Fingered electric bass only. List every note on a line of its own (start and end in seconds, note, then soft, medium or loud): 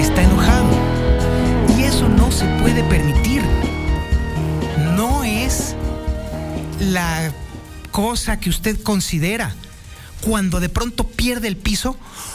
0.00 0.21 F1 medium
0.24 1.06 E1 medium
1.21 1.41 E1 medium
1.45 1.67 G#1 medium
1.69 1.91 G1 medium
1.94 2.15 E1 medium
2.18 2.39 D#1 medium
2.43 3.04 D#2 medium
3.15 3.35 D#1 loud
3.40 4.02 D#1 medium
4.12 4.33 D#1 medium
4.36 4.98 D#2 medium
5.10 5.30 D#1 loud
5.34 5.96 D#1 medium
6.08 6.28 D#1 medium
6.31 6.93 D#2 medium
7.04 7.24 D#1 medium
7.27 7.89 D#1 medium
8.01 8.22 D#1 medium
8.26 8.88 D#2 medium
8.99 9.19 D#1 medium
9.23 9.85 D#1 medium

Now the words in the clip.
está enojado. Y eso no se puede permitir. No es la cosa que usted considera cuando de pronto pierde el piso